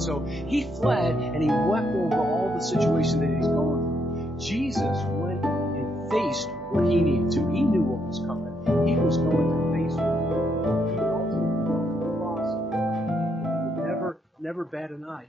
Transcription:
felt piano
Already playing: C2 E3 G3 C4 E4 F4 G4 C5 D5 E5
0.83 B1 B2 F#4 D#5
1.47 A3 B3 D#4 B4 G#5
2.11 A4 F#5
2.74 E1 E2 G#4 E5
3.40 G#3 B3 E4 G#4 E5
4.75 G1 G2 B4 G5
5.43 G3 B3 D4 D5 A5
6.11 D5 B5
6.74 F1 F2 F4 D5
7.36 F3 A3 D4
8.66 E1 E2 G#4 D5
8.97 E4 C5
9.31 E3 G#3 D4 B4
9.98 G#4 E5
10.31 E4 C5
10.64 A1 A2 A4 D5
10.97 G4 E5
11.32 E3 A3 C4
11.66 D4 B4
12.01 E4 C5
12.37 E5
12.72 A2 C5 G5
13.07 E3 F5
13.41 C4 E5
13.75 E4 D5

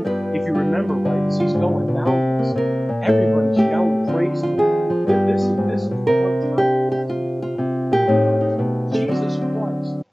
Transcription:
nylon-string guitar
0.05 G2 G3 B3 F4 B4
0.55 G3 F4
0.89 F4
1.05 D3
1.40 F4
1.54 G#2
1.88 B2
2.06 C3 G4
2.39 A#3
2.55 C3 A#4
2.89 A#2
3.06 A2 A3 A#3 E4 A4
3.56 A3 G4
4.07 D3 F3 C4 F4
4.43 F4
4.58 D#3 G#4
4.90 F3
5.07 G2 G3 B3 F4 G4
5.42 B3
5.58 G#2
5.91 B2
6.07 C3 A#4
6.42 D4
6.58 G4
6.92 G4
7.10 F4
7.42 F4
7.58 C3
7.91 A#2 G4
8.07 A2 A3 C4 D#4
8.41 D#4
8.59 B2
8.92 C3 A4
9.08 D3 F#3 C4 F#4
9.41 C4

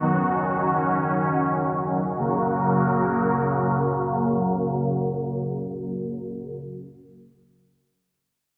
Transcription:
supersaw synth
Already playing: D#3 F#3 B3 F#4
0.13 C#4
2.18 C#3 F#3 A#3 F#4 A#4

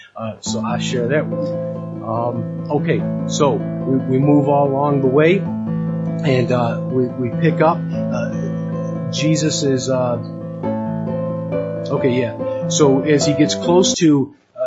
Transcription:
nylon-string guitar
0.46 A2
0.68 E3
0.89 C4
1.10 E4
1.31 C5
1.53 E4
1.75 C5
1.95 E4
2.16 C4
2.36 E3
2.58 C4
2.77 E3
2.99 A2
3.19 C4
3.41 E3
3.60 E4
3.81 C5
3.99 E4
4.22 C5
4.43 E4
4.65 C4
4.87 E3
5.05 C4
5.26 E3
5.45 A2
5.67 E3
5.87 C4
6.07 E4
6.27 C5
6.47 E4
6.70 C5
6.90 E4
7.09 C4
7.32 E3
7.50 C4
7.71 E3
7.93 A2
8.12 C4
8.32 E3
8.52 E4
8.72 C5
8.95 E4
9.18 C5
9.39 E4
9.65 C4
9.90 E3
10.15 C4
10.40 E3
10.63 A2 E4 A4
10.86 E3
11.07 C4 A4 C5
11.29 E4
11.52 C4 B4 D5
11.76 E4
11.96 C4 A4 D5
12.20 E4
12.39 C4 A4 C5
12.61 E3
12.82 C4 B4 D5
13.02 E3
13.21 G2 B4 E5
13.43 G3
13.63 B3 A4 C5
13.86 E4

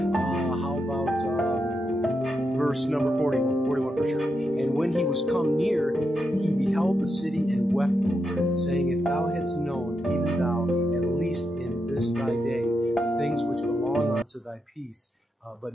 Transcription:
felt piano
Already playing: D#2 G3 D#4 A#4 F5
0.00 F4
0.14 F2 A5
0.31 F4
0.46 A3
0.62 F4
0.77 A4
0.92 F4
1.07 A3 G5
1.25 F4
1.39 A4 F5
1.56 F4
1.72 A3
1.89 F4
2.04 C3 E5
2.21 G4
2.38 C4
2.54 G4
2.70 C4
2.85 G4
2.99 C4 D5
3.18 G4
3.32 C4 C5
3.50 G4
3.66 C4
3.82 G4
3.97 D3 A#4
4.14 G4
4.30 A#3
4.46 G4
4.63 A#3
4.78 G4
4.95 A#3 C5
5.12 G4
5.28 A#3 A#4
5.44 G4
5.62 A#3
5.78 G4
5.95 D#3 A4
6.16 A#3
6.33 G3
6.50 A#3
6.66 G3 G4
6.84 A#3
7.02 G3
7.19 A#3
7.37 G3
7.54 A#3
7.70 G3
7.89 A#3
8.05 F2
8.37 F3 C5
8.72 F4
9.06 A4 F5
9.41 F4
9.74 A3
10.04 F2 D5
10.38 F3
10.68 F4 C5
11.03 A4
11.34 F4
11.67 A3
11.97 A#2
12.28 A#3 A#4
12.63 F4
12.97 A#3 F5
13.31 D4
13.63 F4
13.95 A2 D5

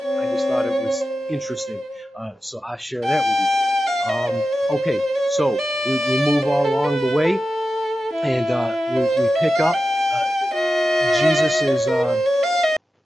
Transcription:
violin
0.03 C4 C#5
1.01 C5
3.04 G5
3.87 F5
4.09 D#5
4.29 C5
4.52 C#5
4.72 C5
5.15 C#5
5.39 C5
5.59 D5
6.42 C5
6.65 A4
6.84 B4
7.25 A4
8.13 E4
8.97 C5
9.17 C#5
9.35 E5
9.56 F5
9.73 G5
10.53 F4 D#5
11.67 C#5
11.88 A#4
12.05 C5
12.26 C#5
12.43 F5
12.63 D#5

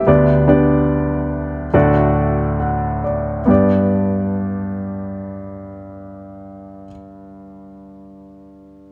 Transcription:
grand piano
Already playing: A3 E4 G4 C5 E5 G5
0.07 D2 D3 B3 D4 G4 D5
0.47 B3 D4 G4 D5
1.74 D2 A2 A3 D4 F#4 D5
2.60 F#5
3.04 D5
3.46 G2 B3 D4 G4
3.50 D5

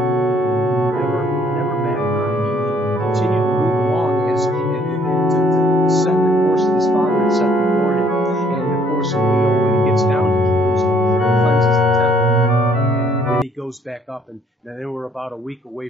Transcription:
pipe organ
Already playing: B2 F#4 A4 C#5
0.40 A2
0.66 B2
0.92 C#3 F4 G#4 B4
1.19 D3
1.44 C#3
1.70 B2
1.95 G#2 G#4 B4 D5
2.22 A2
2.48 B2
2.74 G#2
3.00 A2 F#4 A4 C#5
3.51 B2
4.01 C#3
4.52 D3 B4
4.77 E3
5.03 C#4 F#4 A4
6.03 F#3 C#4 F#4 A4
6.54 G#3
6.80 A3
7.06 G#3 F4 G#4 B4
7.58 F#3
8.08 F3 F4 G#4 C#5
8.34 B4
8.60 C#3 A4
8.86 B4
9.11 A2 F#4 A4 C#5
9.62 G#2
10.13 F#2
10.67 G#2
11.19 A#2 A#4 C#5 F#5
12.23 B2
12.48 D5
12.74 C#3 E5
13.25 B2 F#4 B4 D5

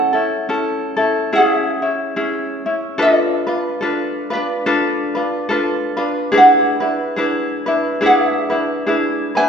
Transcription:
ukulele
Already playing: C#4 E4 A4 F#5
0.13 C#4 E4 A4
0.49 C#4 E4 A4
0.97 C#4 E4 A4
1.33 C#4 E4 G#4 E5
1.38 G#4
1.82 C#4 E4
2.16 C#4 E4 G#4
2.66 C#4 E4
2.98 D4 F4 A4 B4
3.02 F4 D#5
3.19 D5
3.47 D4 F4 B4
3.81 D4 F4 A4 B4
4.30 D4 F4 B4
4.35 D4
4.66 D4 F4 A4 B4
5.15 D4 F4 B4
5.49 D4 F4 A4 B4
5.97 D4 F4 B4
6.32 D4 E4 G#4 B4
6.37 B4 F#5
6.80 D4 E4 B4
7.16 D4 E4 G#4 B4
7.66 D4 E4 B4
8.01 D4 E4 G#4 B4
8.06 G#4 F5
8.23 E5
8.50 D4 E4 B4
8.86 D4 E4 G#4 B4
9.35 D4 E4 B4 G#5

